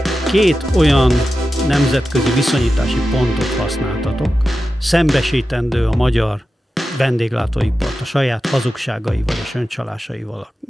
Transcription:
Already playing: 808-style bass C2, supersaw synth C4 E4 G4 B4 E5
0.05 snare, closed hi-hat
0.26 snare, closed hi-hat
0.37 closed hi-hat
0.42 closed hi-hat
0.47 closed hi-hat
0.68 808-style bass C2, supersaw synth C4 E4 G4 B4 G5, kick, closed hi-hat
0.74 closed hi-hat
0.80 closed hi-hat
0.84 closed hi-hat
0.89 supersaw synth C4 E4 G4 B4 E5, kick, closed hi-hat
1.10 snare, closed hi-hat
1.22 closed hi-hat
1.26 closed hi-hat
1.31 closed hi-hat
1.52 closed hi-hat, open hi-hat
1.59 closed hi-hat
1.73 snare, closed hi-hat
1.94 closed hi-hat
2.05 closed hi-hat
2.10 closed hi-hat
2.15 supersaw synth C4 E4 G4 B4 G5, closed hi-hat, high tom
2.26 snare
2.36 supersaw synth C4 E4 G4 B4 G5, closed hi-hat
2.42 closed hi-hat
2.47 snare, closed hi-hat
2.52 closed hi-hat
2.57 808-style bass A1, supersaw synth A3 C4 E4 G4 C5, kick, crash
3.41 snare
4.04 supersaw synth A3 C4 E4 G4 D5, kick
4.25 808-style bass A1, kick
4.46 snare
5.09 snare
5.72 kick
5.93 kick
6.77 snare
7.40 kick
7.61 kick
7.82 snare
8.45 snare
9.08 kick
9.29 snare

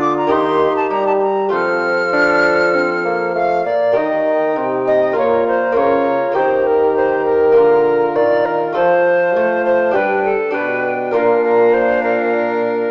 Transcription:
Already playing: lute D3 A#3 D4 F4, trombone D3, bassoon D4, recorder F4
0.01 flute D6
0.17 flute A#5
0.27 lute D#3 A#3 G4 D#5, trombone D#3, bassoon D#4
0.31 recorder G4, flute C6
0.77 flute A5
0.91 lute G3, trombone G3, flute A#5
1.07 flute A5
1.21 flute A#5
1.49 trombone F3, lute F3 A3 F4 C5, bassoon C4, recorder A4
1.53 flute F6
2.13 bassoon D4
2.75 bassoon C4
3.05 bassoon A#3
3.35 bassoon A3, recorder F5
3.65 bassoon A#3, recorder D5
3.92 lute A#3 G4 A#4
3.96 lute D#3, trombone D#3, bassoon D#4, recorder D#5, flute G5
4.56 lute C3, trombone C3
4.87 recorder D#5
5.12 lute A#2 A#3 F4 A#4
5.16 trombone A#2, bassoon F4, recorder C#5, flute A#5
5.48 recorder C5
5.72 lute A#3 F4 A#4
5.76 lute C#3, trombone C#3, bassoon F4, recorder C#5, flute A#5
6.32 lute D#3 A#3 D#4 G4, bassoon G4
6.36 trombone D#3, recorder C5, flute A#5
6.67 recorder A#4
6.96 recorder C5
7.25 recorder A#4
7.52 lute A#3 F4
7.56 lute D3, trombone D3, bassoon F4, flute A#5
8.16 lute D#3, trombone D#3, bassoon F4, recorder D5, flute A#5
8.45 recorder A#4
8.73 lute F3 A3 F4 A4, trombone F3, recorder C5, flute A5
8.78 bassoon F4
9.36 trombone A3, lute A3
9.65 recorder C5
9.91 lute G3 D4 G4, recorder B4
9.95 trombone G3, bassoon D4, flute G5
10.25 recorder A4
10.51 lute B2 D4 G4, recorder B4
10.55 trombone B2, bassoon D4, flute G5
11.11 lute A#2 D4 F4 A#4, bassoon D4, recorder A#4
11.15 trombone A#2, flute F5
11.44 recorder A#4
11.74 recorder C5
12.03 recorder A#4

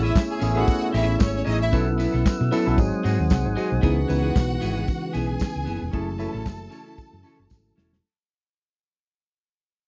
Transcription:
Already playing: fingered electric bass A1, tine electric piano A3 B3 C#4 E4 G#4, tonewheel organ C#5 E5 G#5 E6
0.03 clean electric guitar C#4 E4 G#4, violin section E4 E5
0.14 muted clean electric guitar stroke, kick, snare, clap, closed hi-hat, tambourine
0.29 violin section G#4 G#5, muted clean electric guitar stroke
0.39 fingered electric bass A1, tine electric piano A3 B3 C#4 E4 G#4, clean electric guitar C#4 E4 G#4, open hi-hat, tambourine
0.55 tine electric piano A3 B3 C#4 E4 G#4, clean electric guitar C#4 E4 G#4, violin section F#4 F#5
0.67 muted clean electric guitar stroke, kick, closed hi-hat, tambourine
0.81 muted clean electric guitar stroke
0.92 fingered electric bass A1, clean electric guitar C#4 E4 G#4, violin section E4 E5, open hi-hat, tambourine
1.07 muted clean electric guitar stroke
1.20 fingered electric bass G#1, violin section C#4 C#5, kick, snare, clap, closed hi-hat, tambourine
1.34 violin section C#4 C#5, muted clean electric guitar stroke
1.45 fingered electric bass A1, clean electric guitar C#4 E4 G#4, violin section D#4 D#5, open hi-hat, tambourine
1.60 violin section E4 E5, muted clean electric guitar stroke
1.72 fingered electric bass B1, tine electric piano F#3 B3 C#4 E4 A4, clean electric guitar B3 E4 A4, tonewheel organ B4 F#5 E6, kick, closed hi-hat, tambourine
1.87 muted clean electric guitar stroke
1.98 clean electric guitar B3 E4 B4, open hi-hat, tambourine
2.12 fingered electric bass B1, clean electric guitar B3 E4 A4
2.25 muted clean electric guitar stroke, kick, snare, clap, closed hi-hat, tambourine
2.40 fingered electric bass B2, muted clean electric guitar stroke, snare
2.51 tine electric piano F#3 B3 C#4 E4 A4 B4, clean electric guitar B3 E4 A4, open hi-hat, tambourine
2.66 fingered electric bass B1, tine electric piano F#3 B3 C#4 E4 A4, clean electric guitar E4 A4
2.77 fingered electric bass G#1, tine electric piano F#3 G#3 C4 D#4 G#4 D#5, tonewheel organ C5 G#5 D#6, muted clean electric guitar stroke, kick, closed hi-hat, tambourine
2.93 muted clean electric guitar stroke
3.03 fingered electric bass G#2, clean electric guitar C4 F#4 G#4, tine electric piano F#5, open hi-hat, tambourine
3.19 fingered electric bass D#2, muted clean electric guitar stroke
3.30 fingered electric bass C2, tine electric piano C4 G#4 F#5, muted clean electric guitar stroke, kick, snare, clap, closed hi-hat, tambourine
3.45 fingered electric bass G#1, tine electric piano D#4 C5, muted clean electric guitar stroke
3.56 clean electric guitar C4 F#4 G#4, tine electric piano F#4 D#5 G#5, open hi-hat, tambourine
3.71 fingered electric bass B1, tine electric piano D#4 C5, muted clean electric guitar stroke
3.81 fingered electric bass C#2, tonewheel organ C#3 E3 G#3 B3, tine electric piano E3 B3 C#4 D#4 G#4, clean electric guitar B3 E4 G#4, violin section F#4 F#5, kick, closed hi-hat, tambourine
3.96 muted clean electric guitar stroke
4.08 fingered electric bass C#2, tine electric piano E3 B3 C#4 D#4 B4, clean electric guitar B3 E4 B4, open hi-hat, tambourine
4.22 clean electric guitar B3 E4 G#4
4.35 fingered electric bass B1, muted clean electric guitar stroke, kick, snare, clap, closed hi-hat, tambourine
4.49 muted clean electric guitar stroke
4.60 fingered electric bass G#1, clean electric guitar B3 E4 G#4, open hi-hat, tambourine
4.75 clean electric guitar B3 E4 G#4
4.87 muted clean electric guitar stroke, kick, closed hi-hat, tambourine
5.01 muted clean electric guitar stroke
5.13 fingered electric bass B1, clean electric guitar B3 E4 G#4, violin section G#4 G#5, open hi-hat, tambourine
5.27 muted clean electric guitar stroke
5.39 muted clean electric guitar stroke, kick, snare, clap, closed hi-hat, tambourine
5.54 fingered electric bass C#2, muted clean electric guitar stroke
5.65 fingered electric bass F#1, clean electric guitar B3 E4 G#4, open hi-hat, tambourine
5.81 fingered electric bass E1, muted clean electric guitar stroke
5.91 fingered electric bass F#1, tonewheel organ C#3 F#3 A3, tine electric piano F#3 A3 C#4 E4 G#4, clean electric guitar C#4 E4 A4, violin section A4 A5, kick, closed hi-hat
6.07 muted clean electric guitar stroke
6.18 tine electric piano F#3 A3 C#4 E4 A4, clean electric guitar C#4 E4 B4, open hi-hat, tambourine
6.33 fingered electric bass A1, clean electric guitar C#4 E4 A4
6.44 fingered electric bass F#1, muted clean electric guitar stroke, kick, snare, clap, closed hi-hat, tambourine
6.59 muted clean electric guitar stroke
6.70 clean electric guitar C#4 E4 A4, open hi-hat, tambourine
6.85 clean electric guitar C#4 E4 A4
6.97 muted clean electric guitar stroke, muted fingered electric bass stroke, kick, closed hi-hat, tambourine
7.12 fingered electric bass F#2, muted clean electric guitar stroke
7.23 clean electric guitar C#4 E4 A4, open hi-hat, tambourine
7.38 fingered electric bass F#1, muted clean electric guitar stroke
7.50 fingered electric bass G#1, muted clean electric guitar stroke, kick, snare, tambourine
7.65 muted clean electric guitar stroke
7.76 fingered electric bass E1, clean electric guitar C#4 E4 A4, snare, tambourine
7.92 muted clean electric guitar stroke, snare

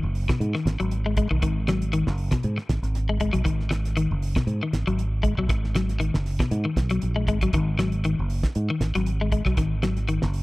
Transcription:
0.03 fingered electric bass F#1
0.15 open hi-hat
0.29 clean electric guitar B2, kick, snare, closed hi-hat
0.40 fingered electric bass G#2, closed hi-hat
0.55 clean electric guitar D#3, snare
0.65 fingered electric bass G#1, snare, closed hi-hat
0.80 fingered electric bass G#1, clean electric guitar F#3, closed hi-hat
0.91 closed hi-hat
1.06 clean electric guitar G#3
1.17 clean electric guitar G#3, kick, closed hi-hat
1.31 fingered electric bass B1, clean electric guitar D#3, kick
1.42 fingered electric bass G#1, clean electric guitar D#3, kick, closed hi-hat
1.68 clean electric guitar F#3, snare, closed hi-hat
1.82 closed hi-hat
1.93 clean electric guitar D#3, closed hi-hat
2.07 fingered electric bass F#1, snare
2.18 open hi-hat
2.31 clean electric guitar B2, kick, snare, closed hi-hat
2.43 fingered electric bass G#2, closed hi-hat
2.58 muted clean electric guitar stroke, snare
2.69 fingered electric bass G#1, kick, snare, closed hi-hat
2.83 fingered electric bass G#1, snare, closed hi-hat
2.95 snare, closed hi-hat
3.09 clean electric guitar G#3
3.20 clean electric guitar G#3, kick, closed hi-hat
3.33 fingered electric bass B1, clean electric guitar F#3, kick, closed hi-hat
3.45 fingered electric bass G#1, clean electric guitar D#3, kick, closed hi-hat
3.60 snare
3.71 muted clean electric guitar stroke, snare, closed hi-hat
3.85 snare, closed hi-hat
3.97 clean electric guitar D#3, closed hi-hat
4.11 fingered electric bass F#1
4.22 open hi-hat
4.36 clean electric guitar B2, kick, snare, closed hi-hat
4.47 fingered electric bass G#2, closed hi-hat
4.63 clean electric guitar D#3
4.73 fingered electric bass G#1, snare, closed hi-hat
4.87 fingered electric bass G#1, clean electric guitar F#3, closed hi-hat
4.99 closed hi-hat
5.23 clean electric guitar G#3, kick, closed hi-hat
5.38 fingered electric bass B1, clean electric guitar F#3, kick
5.49 fingered electric bass G#1, muted clean electric guitar stroke, kick, snare, closed hi-hat
5.64 snare
5.75 clean electric guitar F#3, snare, closed hi-hat
5.89 snare, closed hi-hat
6.00 clean electric guitar D#3, closed hi-hat
6.14 fingered electric bass F#1, snare
6.26 snare, open hi-hat
6.40 clean electric guitar B2, kick, snare, closed hi-hat
6.51 fingered electric bass G#2, closed hi-hat
6.65 clean electric guitar D#3
6.76 fingered electric bass B1, kick, snare, closed hi-hat
6.90 clean electric guitar F#3, snare, closed hi-hat
7.02 fingered electric bass A#1, closed hi-hat
7.16 clean electric guitar G#3
7.28 fingered electric bass G#1, clean electric guitar G#3, kick, closed hi-hat
7.41 clean electric guitar F#3, kick, closed hi-hat
7.53 fingered electric bass G#1, clean electric guitar D#3, kick, closed hi-hat
7.79 clean electric guitar F#3, snare, closed hi-hat
7.92 closed hi-hat
8.04 clean electric guitar D#3, closed hi-hat
8.19 fingered electric bass F#1
8.30 open hi-hat
8.43 kick, snare, closed hi-hat
8.55 fingered electric bass G#2, closed hi-hat
8.70 clean electric guitar D#3
8.80 fingered electric bass G#1, snare, closed hi-hat
8.95 fingered electric bass G#1, clean electric guitar F#3, snare, closed hi-hat
9.06 closed hi-hat
9.21 clean electric guitar G#3
9.32 clean electric guitar G#3, kick, closed hi-hat
9.45 fingered electric bass B1, clean electric guitar F#3, kick, snare
9.57 fingered electric bass G#1, clean electric guitar D#3, kick, snare, closed hi-hat
9.83 clean electric guitar F#3, snare, closed hi-hat
9.97 snare, closed hi-hat
10.08 clean electric guitar D#3, closed hi-hat
10.22 fingered electric bass F#1, snare
10.34 open hi-hat

